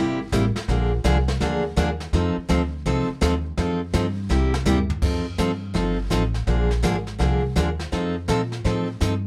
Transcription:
Already playing: upright bass G1, steel-string acoustic guitar C3 G3 A#3 E4 G4
0.32 upright bass A1, steel-string acoustic guitar C3 G3 A#3 E4 G4, kick, snare, hi-hat pedal
0.55 muted upright bass stroke, snare
0.68 upright bass A#1, steel-string acoustic guitar D3 F3 A#3 D4 G#4, brush sweep, kick, snare
1.04 upright bass C2, steel-string acoustic guitar D3 F3 A#3 D4 G#4, kick, snare, hi-hat pedal
1.28 snare
1.40 upright bass D2, steel-string acoustic guitar D3 F3 A#3 D4 G#4, brush sweep, kick, snare
1.76 upright bass D#2, steel-string acoustic guitar D3 F3 A#3 D4 G#4, kick, snare, hi-hat pedal
2.00 snare
2.13 upright bass F2, steel-string acoustic guitar F3 C4 D#4 A4, brush sweep, kick, snare
2.37 muted upright bass stroke
2.49 upright bass D2, steel-string acoustic guitar F3 C4 D#4 A4, kick, snare, hi-hat pedal
2.86 upright bass C2, steel-string acoustic guitar F3 C4 D#4 A4, brush sweep, kick, snare
3.09 muted upright bass stroke
3.21 upright bass D#2, steel-string acoustic guitar F3 C4 D#4 A4, kick, snare, hi-hat pedal
3.57 upright bass F2, steel-string acoustic guitar F3 C4 D#4 A4, brush sweep, kick, snare
3.94 upright bass G2, steel-string acoustic guitar F3 C4 D#4 A4, kick, snare, hi-hat pedal
4.29 upright bass C2, steel-string acoustic guitar C3 G3 A#3 E4 G4, snare
4.54 snare
4.66 upright bass D2, steel-string acoustic guitar C3 G3 A#3 E4 G4, floor tom, hi-hat pedal
4.90 floor tom
5.02 upright bass F2, steel-string acoustic guitar F3 C4 D#4 A4, brush sweep, kick, snare, crash
5.38 upright bass G2, steel-string acoustic guitar F3 C4 D#4 A4, kick, snare, hi-hat pedal
5.74 upright bass G1, steel-string acoustic guitar F3 C4 D#4 A4, brush sweep, kick, snare
6.10 upright bass A1, steel-string acoustic guitar F3 C4 D#4 A4, kick, snare, hi-hat pedal
6.34 snare
6.47 upright bass A#1, steel-string acoustic guitar D3 F3 A#3 D4 G#4, brush sweep, kick, snare
6.71 snare
6.83 upright bass G#1, steel-string acoustic guitar D3 F3 A#3 D4 G#4, kick, snare, hi-hat pedal
7.07 snare
7.19 upright bass C2, steel-string acoustic guitar D3 F3 A#3 D4 G#4, brush sweep, kick, snare
7.56 upright bass D#2, steel-string acoustic guitar D3 F3 A#3 D4 G#4, kick, snare, hi-hat pedal
7.79 snare
7.92 upright bass F2, steel-string acoustic guitar F3 C4 D#4 A4, brush sweep, kick, snare
8.28 upright bass A#2, steel-string acoustic guitar F3 C4 D#4 A4, kick, snare, hi-hat pedal
8.52 snare
8.64 upright bass A2, steel-string acoustic guitar F3 C4 D#4 A4, brush sweep, kick, snare
9.01 upright bass G2, steel-string acoustic guitar F3 C4 D#4 A4, kick, snare, hi-hat pedal

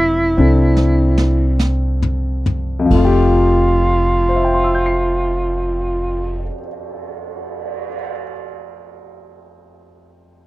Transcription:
Already playing: upright bass E1, grand piano F3 A3 C4 E4 G4, tenor saxophone E4
0.37 upright bass C2, grand piano C4 D4 A4
0.77 snare
1.18 snare
1.59 snare, hi-hat pedal
2.02 floor tom
2.46 floor tom
2.79 grand piano F2
2.86 grand piano F3
2.91 upright bass F1, grand piano A3, tenor saxophone F4, kick, ride
2.98 grand piano F4
3.05 grand piano G4
3.80 cymbal swell
4.29 grand piano C5
4.36 grand piano E5
4.45 grand piano G5
4.54 grand piano C6
4.64 grand piano E6
4.75 grand piano G6
4.86 grand piano C7

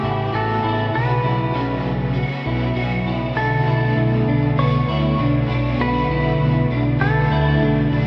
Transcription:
Already playing: analog synth pad C#3 A3 B3, overdriven electric guitar A3 C#4 E4 B4, electric slide guitar G4
0.03 analog synth bass A1, clean electric guitar E4
0.33 analog synth bass A1, overdriven electric guitar A3 C#4 E4 B4, clean electric guitar F#4, electric slide guitar A4
0.63 analog synth bass A1, clean electric guitar E4
0.93 analog synth bass B1, overdriven electric guitar B2 B3 C#4 F#4 B4, analog synth pad F#3, clean electric guitar F#4, electric slide guitar B4
1.23 analog synth bass B1, clean electric guitar E4
1.53 analog synth bass B1, overdriven electric guitar B3 C#4 F#4, clean electric guitar C#4
1.57 overdriven electric guitar B4
1.85 analog synth bass B1
2.13 overdriven electric guitar B3 C#4 F#4, clean electric guitar F#4
2.18 overdriven electric guitar B4
2.45 analog synth bass B1, clean electric guitar E4
2.74 analog synth bass B1, overdriven electric guitar B3 C#4 F#4, clean electric guitar F#4
2.78 overdriven electric guitar B4
3.05 analog synth bass B1, clean electric guitar E4
3.33 analog synth bass B1, overdriven electric guitar B2 A3 D4, analog synth pad A3, clean electric guitar F#4, electric slide guitar A4
3.37 analog synth pad D3 B3, overdriven electric guitar F#4 B4
3.66 analog synth bass B1, clean electric guitar E4
3.96 analog synth bass B1
4.28 analog synth bass B1, clean electric guitar D4
4.56 analog synth bass B1, overdriven electric guitar A3 D4 F#4 B4, clean electric guitar B3, electric slide guitar C#5
4.88 analog synth bass D2, clean electric guitar E4
5.18 analog synth bass B1, clean electric guitar D4
5.47 analog synth bass B1, clean electric guitar D4, overdriven electric guitar F#4 B4
5.51 overdriven electric guitar D4
5.76 analog synth bass B1, overdriven electric guitar B2 A3, clean electric guitar F#4
5.81 overdriven electric guitar D4 F#4 B4, electric slide guitar B4
6.09 analog synth bass B1, clean electric guitar E4
6.40 analog synth bass B1
6.71 analog synth bass B1, clean electric guitar D4
6.99 analog synth bass B1, overdriven electric guitar A3 D4 F#4 B4, clean electric guitar B3, electric slide guitar A4
7.31 analog synth bass D2, clean electric guitar E4
7.61 analog synth bass B1, clean electric guitar D4
7.90 analog synth bass B1, clean electric guitar D4, overdriven electric guitar F#4 B4
7.94 overdriven electric guitar D4

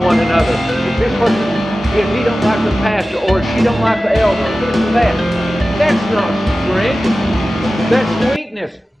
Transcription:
Already playing: picked electric bass D1, distorted electric guitar D2 A2 D3, tonewheel organ A3 D4 F#4
0.04 lead electric guitar D5
0.10 lead electric guitar F5, snare, crash
0.39 picked electric bass F1, distorted electric guitar F2 C3 F3, tonewheel organ F3 C4 F4, kick, crash
0.69 lead electric guitar C5, crash
0.98 kick
1.08 distorted electric guitar G2, lead electric guitar B4
1.12 picked electric bass G1, distorted electric guitar D3 G3, tonewheel organ G3 D4 G4
1.26 lead electric guitar D5, snare, crash
1.55 lead electric guitar D5
1.83 picked electric bass D1, distorted electric guitar D2 A2 D3, tonewheel organ A3 F#4, kick, crash
2.42 snare, crash
2.70 picked electric bass C2, distorted electric guitar C3 G3, kick
2.85 muted distorted electric guitar stroke, muted overdriven electric guitar stroke, muted picked electric bass stroke
3.00 crash
3.28 picked electric bass D1, distorted electric guitar D2 A2, lead electric guitar D5, kick
3.43 picked electric bass D1, distorted electric guitar D2 A2
3.58 picked electric bass D1, distorted electric guitar D2 A2, snare, crash
3.87 lead electric guitar E5
4.15 picked electric bass D1, distorted electric guitar D2 A2 D3, kick, crash
4.46 lead electric guitar D5
4.60 lead electric guitar B4
4.74 snare, crash
5.02 picked electric bass F1, distorted electric guitar F2 C3 F3, tonewheel organ F3 C4 F4, kick
5.19 lead electric guitar C5
5.32 crash
5.60 lead electric guitar D5, kick
5.74 picked electric bass G1, distorted electric guitar G2 D3 G3, tonewheel organ G3 D4 G4
5.89 snare, crash
6.19 lead electric guitar D5
6.47 picked electric bass F1, distorted electric guitar F2 C3 F3, tonewheel organ A3 F#4, kick, crash
6.75 picked electric bass A1, distorted electric guitar A2 E3
6.90 picked electric bass D1, distorted electric guitar D2 A2
7.04 picked electric bass G1, distorted electric guitar G2 D3 G3, snare, crash
7.33 picked electric bass F1, distorted electric guitar F2 C3 F3, kick
7.62 picked electric bass G1, distorted electric guitar G2 D3, snare
7.77 picked electric bass D1, distorted electric guitar D2 A2, snare
7.91 picked electric bass A1, distorted electric guitar A2 E3 A3, snare
8.06 snare
8.20 picked electric bass D1, distorted electric guitar D2 A2 D3, lead electric guitar C#5, snare

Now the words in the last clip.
one another, if this person, if he don't like the pastor, or she don't like the elder, or this or that, that's not strength. That's weakness.